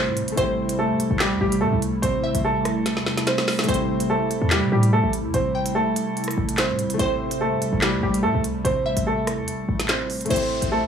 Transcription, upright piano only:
0, 0, Header, 1, 2, 480
1, 0, Start_track
1, 0, Key_signature, 0, "minor"
1, 0, Tempo, 413793
1, 435, Time_signature, 4, 2, 24, 8
1, 12609, End_track
2, 0, Start_track
2, 0, Title_t, "Upright piano"
2, 0, Program_c, 0, 0
2, 0, Note_on_c, 0, 60, 66
2, 0, Note_on_c, 0, 72, 86
2, 404, Note_off_c, 0, 72, 0
2, 409, Note_off_c, 0, 60, 0
2, 435, Note_on_c, 0, 72, 100
2, 444, Note_on_c, 0, 60, 81
2, 886, Note_off_c, 0, 72, 0
2, 891, Note_off_c, 0, 60, 0
2, 913, Note_on_c, 0, 69, 85
2, 922, Note_on_c, 0, 57, 68
2, 1365, Note_off_c, 0, 69, 0
2, 1370, Note_off_c, 0, 57, 0
2, 1392, Note_on_c, 0, 67, 82
2, 1401, Note_on_c, 0, 55, 69
2, 1581, Note_off_c, 0, 67, 0
2, 1587, Note_off_c, 0, 55, 0
2, 1633, Note_on_c, 0, 67, 81
2, 1643, Note_on_c, 0, 55, 58
2, 1822, Note_off_c, 0, 67, 0
2, 1828, Note_off_c, 0, 55, 0
2, 1865, Note_on_c, 0, 69, 84
2, 1875, Note_on_c, 0, 57, 70
2, 2057, Note_off_c, 0, 69, 0
2, 2063, Note_off_c, 0, 57, 0
2, 2347, Note_on_c, 0, 72, 105
2, 2356, Note_on_c, 0, 60, 81
2, 2802, Note_off_c, 0, 72, 0
2, 2807, Note_off_c, 0, 60, 0
2, 2837, Note_on_c, 0, 69, 85
2, 2846, Note_on_c, 0, 57, 63
2, 3750, Note_off_c, 0, 69, 0
2, 3754, Note_off_c, 0, 57, 0
2, 3791, Note_on_c, 0, 72, 82
2, 3800, Note_on_c, 0, 60, 70
2, 4244, Note_off_c, 0, 72, 0
2, 4249, Note_off_c, 0, 60, 0
2, 4275, Note_on_c, 0, 72, 98
2, 4283, Note_on_c, 0, 60, 80
2, 4726, Note_off_c, 0, 72, 0
2, 4731, Note_off_c, 0, 60, 0
2, 4753, Note_on_c, 0, 69, 88
2, 4763, Note_on_c, 0, 57, 66
2, 5205, Note_off_c, 0, 69, 0
2, 5211, Note_off_c, 0, 57, 0
2, 5238, Note_on_c, 0, 67, 94
2, 5247, Note_on_c, 0, 55, 67
2, 5425, Note_off_c, 0, 67, 0
2, 5430, Note_off_c, 0, 55, 0
2, 5479, Note_on_c, 0, 67, 80
2, 5488, Note_on_c, 0, 55, 64
2, 5666, Note_off_c, 0, 67, 0
2, 5671, Note_off_c, 0, 55, 0
2, 5718, Note_on_c, 0, 69, 89
2, 5727, Note_on_c, 0, 57, 64
2, 5905, Note_off_c, 0, 69, 0
2, 5910, Note_off_c, 0, 57, 0
2, 6194, Note_on_c, 0, 72, 99
2, 6204, Note_on_c, 0, 60, 76
2, 6646, Note_off_c, 0, 72, 0
2, 6651, Note_off_c, 0, 60, 0
2, 6670, Note_on_c, 0, 69, 90
2, 6679, Note_on_c, 0, 57, 67
2, 7586, Note_off_c, 0, 69, 0
2, 7591, Note_off_c, 0, 57, 0
2, 7631, Note_on_c, 0, 72, 84
2, 7640, Note_on_c, 0, 60, 64
2, 8084, Note_off_c, 0, 72, 0
2, 8089, Note_off_c, 0, 60, 0
2, 8113, Note_on_c, 0, 72, 100
2, 8123, Note_on_c, 0, 60, 78
2, 8565, Note_off_c, 0, 72, 0
2, 8571, Note_off_c, 0, 60, 0
2, 8593, Note_on_c, 0, 69, 83
2, 8603, Note_on_c, 0, 57, 69
2, 9045, Note_off_c, 0, 69, 0
2, 9051, Note_off_c, 0, 57, 0
2, 9075, Note_on_c, 0, 67, 81
2, 9083, Note_on_c, 0, 55, 68
2, 9263, Note_off_c, 0, 67, 0
2, 9268, Note_off_c, 0, 55, 0
2, 9315, Note_on_c, 0, 67, 82
2, 9325, Note_on_c, 0, 55, 61
2, 9503, Note_off_c, 0, 67, 0
2, 9509, Note_off_c, 0, 55, 0
2, 9545, Note_on_c, 0, 69, 88
2, 9554, Note_on_c, 0, 57, 68
2, 9737, Note_off_c, 0, 69, 0
2, 9742, Note_off_c, 0, 57, 0
2, 10029, Note_on_c, 0, 72, 103
2, 10039, Note_on_c, 0, 60, 83
2, 10483, Note_off_c, 0, 72, 0
2, 10488, Note_off_c, 0, 60, 0
2, 10519, Note_on_c, 0, 69, 85
2, 10529, Note_on_c, 0, 57, 65
2, 11431, Note_off_c, 0, 69, 0
2, 11436, Note_off_c, 0, 57, 0
2, 11471, Note_on_c, 0, 72, 84
2, 11480, Note_on_c, 0, 60, 69
2, 11924, Note_off_c, 0, 72, 0
2, 11929, Note_off_c, 0, 60, 0
2, 11956, Note_on_c, 0, 72, 92
2, 11964, Note_on_c, 0, 60, 76
2, 12407, Note_off_c, 0, 72, 0
2, 12411, Note_off_c, 0, 60, 0
2, 12433, Note_on_c, 0, 69, 83
2, 12442, Note_on_c, 0, 57, 64
2, 12609, Note_off_c, 0, 57, 0
2, 12609, Note_off_c, 0, 69, 0
2, 12609, End_track
0, 0, End_of_file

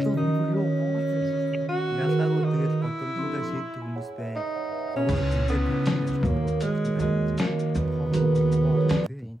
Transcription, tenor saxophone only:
0, 0, Header, 1, 2, 480
1, 0, Start_track
1, 0, Tempo, 759494
1, 1296, Time_signature, 4, 2, 24, 8
1, 5728, End_track
2, 0, Start_track
2, 0, Title_t, "Tenor saxophone"
2, 0, Program_c, 0, 66
2, 0, Note_on_c, 0, 61, 80
2, 101, Note_off_c, 0, 61, 0
2, 107, Note_on_c, 0, 63, 91
2, 342, Note_on_c, 0, 61, 94
2, 351, Note_off_c, 0, 63, 0
2, 1059, Note_off_c, 0, 61, 0
2, 1065, Note_on_c, 0, 66, 107
2, 1542, Note_on_c, 0, 63, 89
2, 1552, Note_off_c, 0, 66, 0
2, 1785, Note_on_c, 0, 64, 96
2, 1795, Note_off_c, 0, 63, 0
2, 2584, Note_off_c, 0, 64, 0
2, 2754, Note_on_c, 0, 63, 91
2, 3105, Note_off_c, 0, 63, 0
2, 3137, Note_on_c, 0, 61, 99
2, 3441, Note_off_c, 0, 61, 0
2, 3472, Note_on_c, 0, 59, 102
2, 3942, Note_on_c, 0, 58, 98
2, 3951, Note_off_c, 0, 59, 0
2, 4183, Note_on_c, 0, 56, 91
2, 4192, Note_off_c, 0, 58, 0
2, 4419, Note_off_c, 0, 56, 0
2, 4425, Note_on_c, 0, 56, 88
2, 4666, Note_on_c, 0, 58, 85
2, 4676, Note_off_c, 0, 56, 0
2, 4908, Note_on_c, 0, 59, 99
2, 4918, Note_off_c, 0, 58, 0
2, 5728, Note_off_c, 0, 59, 0
2, 5728, End_track
0, 0, End_of_file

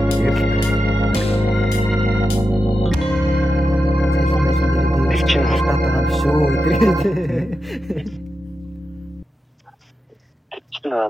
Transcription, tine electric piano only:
0, 0, Header, 1, 2, 480
1, 0, Start_track
1, 0, Key_signature, -5, "major"
1, 0, Tempo, 1008403
1, 292, Tempo, 1088929
1, 772, Tempo, 1232033
1, 1251, Time_signature, 6, 3, 24, 8
1, 1252, Tempo, 1315789
1, 3548, End_track
2, 0, Start_track
2, 0, Title_t, "Tine electric piano"
2, 0, Program_c, 0, 4
2, 0, Control_c, 0, 64, 127
2, 0, Note_on_c, 0, 44, 62
2, 0, Note_on_c, 0, 56, 80
2, 0, Note_on_c, 0, 61, 71
2, 0, Note_on_c, 0, 65, 71
2, 0, Note_on_c, 0, 73, 85
2, 309, Note_off_c, 0, 56, 0
2, 312, Note_off_c, 0, 61, 0
2, 318, Note_off_c, 0, 73, 0
2, 328, Note_off_c, 0, 65, 0
2, 509, Note_off_c, 0, 44, 0
2, 520, Note_on_c, 0, 56, 61
2, 526, Note_on_c, 0, 63, 58
2, 528, Note_on_c, 0, 44, 58
2, 530, Control_c, 0, 64, 0
2, 531, Note_on_c, 0, 66, 58
2, 538, Note_on_c, 0, 72, 70
2, 602, Control_c, 0, 64, 127
2, 1022, Note_off_c, 0, 56, 0
2, 1024, Note_off_c, 0, 63, 0
2, 1026, Note_off_c, 0, 66, 0
2, 1030, Note_off_c, 0, 72, 0
2, 1222, Note_on_c, 0, 53, 63
2, 1237, Note_off_c, 0, 44, 0
2, 1244, Note_on_c, 0, 61, 59
2, 1253, Note_on_c, 0, 37, 61
2, 1256, Control_c, 0, 64, 0
2, 1263, Note_on_c, 0, 63, 56
2, 1281, Note_on_c, 0, 72, 70
2, 1317, Control_c, 0, 64, 127
2, 2707, Note_off_c, 0, 53, 0
2, 2728, Note_off_c, 0, 61, 0
2, 2736, Note_off_c, 0, 37, 0
2, 2746, Note_off_c, 0, 63, 0
2, 2764, Note_off_c, 0, 72, 0
2, 3548, End_track
0, 0, End_of_file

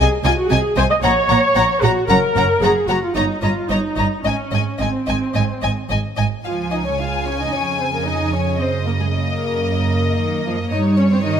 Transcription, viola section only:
0, 0, Header, 1, 2, 480
1, 0, Start_track
1, 0, Key_signature, -5, "major"
1, 0, Tempo, 531444
1, 1897, Time_signature, 4, 2, 24, 8
1, 2860, Tempo, 544959
1, 6700, Tempo, 532387
1, 10191, End_track
2, 0, Start_track
2, 0, Title_t, "Viola section"
2, 0, Program_c, 0, 48
2, 225, Note_on_c, 0, 65, 88
2, 272, Note_off_c, 0, 65, 0
2, 348, Note_on_c, 0, 66, 75
2, 458, Note_on_c, 0, 68, 87
2, 461, Note_off_c, 0, 66, 0
2, 695, Note_on_c, 0, 72, 88
2, 697, Note_off_c, 0, 68, 0
2, 743, Note_off_c, 0, 72, 0
2, 818, Note_on_c, 0, 75, 75
2, 865, Note_off_c, 0, 75, 0
2, 932, Note_on_c, 0, 73, 93
2, 1640, Note_off_c, 0, 73, 0
2, 1655, Note_on_c, 0, 66, 82
2, 1893, Note_on_c, 0, 70, 91
2, 1896, Note_off_c, 0, 66, 0
2, 2365, Note_off_c, 0, 70, 0
2, 2371, Note_on_c, 0, 68, 81
2, 2614, Note_off_c, 0, 68, 0
2, 2616, Note_on_c, 0, 66, 71
2, 2737, Note_off_c, 0, 66, 0
2, 2742, Note_on_c, 0, 65, 63
2, 2851, Note_on_c, 0, 63, 67
2, 2859, Note_off_c, 0, 65, 0
2, 3087, Note_off_c, 0, 63, 0
2, 3093, Note_on_c, 0, 65, 65
2, 3328, Note_off_c, 0, 65, 0
2, 3332, Note_on_c, 0, 63, 71
2, 3813, Note_on_c, 0, 61, 73
2, 3815, Note_off_c, 0, 63, 0
2, 4288, Note_off_c, 0, 61, 0
2, 4297, Note_on_c, 0, 60, 58
2, 5267, Note_off_c, 0, 60, 0
2, 5754, Note_on_c, 0, 65, 48
2, 5974, Note_off_c, 0, 65, 0
2, 5995, Note_on_c, 0, 63, 47
2, 6109, Note_off_c, 0, 63, 0
2, 6111, Note_on_c, 0, 61, 45
2, 6226, Note_off_c, 0, 61, 0
2, 6232, Note_on_c, 0, 65, 48
2, 6462, Note_on_c, 0, 61, 50
2, 6466, Note_off_c, 0, 65, 0
2, 6581, Note_off_c, 0, 61, 0
2, 6595, Note_on_c, 0, 63, 45
2, 6694, Note_on_c, 0, 61, 48
2, 6706, Note_off_c, 0, 63, 0
2, 6937, Note_off_c, 0, 61, 0
2, 6942, Note_on_c, 0, 60, 45
2, 6989, Note_off_c, 0, 60, 0
2, 7066, Note_on_c, 0, 58, 50
2, 7181, Note_off_c, 0, 58, 0
2, 7181, Note_on_c, 0, 63, 56
2, 7417, Note_on_c, 0, 61, 48
2, 7421, Note_off_c, 0, 63, 0
2, 7659, Note_on_c, 0, 60, 55
2, 7661, Note_off_c, 0, 61, 0
2, 7731, Note_off_c, 0, 60, 0
2, 7901, Note_on_c, 0, 58, 52
2, 7950, Note_off_c, 0, 58, 0
2, 8033, Note_on_c, 0, 56, 47
2, 8148, Note_off_c, 0, 56, 0
2, 8150, Note_on_c, 0, 58, 55
2, 9557, Note_off_c, 0, 58, 0
2, 9583, Note_on_c, 0, 63, 63
2, 9821, Note_off_c, 0, 63, 0
2, 9825, Note_on_c, 0, 61, 61
2, 9872, Note_off_c, 0, 61, 0
2, 9945, Note_on_c, 0, 60, 56
2, 9991, Note_off_c, 0, 60, 0
2, 10057, Note_on_c, 0, 63, 62
2, 10191, Note_off_c, 0, 63, 0
2, 10191, End_track
0, 0, End_of_file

